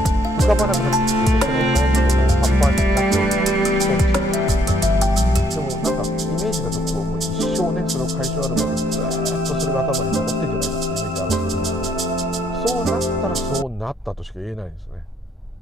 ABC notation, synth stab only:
X:1
M:4/4
L:1/16
Q:"Swing 16ths" 1/4=88
K:Am
V:1 name="Synth stab"
z2 [A,DGc]8- [A,DGc] [A,DGc]4- [A,DGc] | z2 [A,DGB]8- [A,DGB] z4 z | z2 [A,DGc]8- [A,DGc] [A,DGc]4- [A,DGc]- | [A,DGc]2 [A,DGc]8- [A,DGc] [A,DGc]4- [A,DGc] |
z2 [F,,A,DGc]8- [F,,A,DGc] [F,,A,DGc]4- [F,,A,DGc] |]